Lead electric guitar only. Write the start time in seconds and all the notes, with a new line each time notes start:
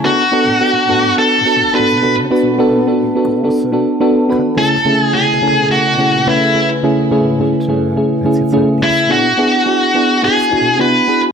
0.05 F#4
1.18 A4
1.75 B4
4.58 A4
5.00 G#4
5.14 G#4
5.72 F#4
6.29 E4
8.83 E4
9.12 F#4
10.24 G#4
10.81 B4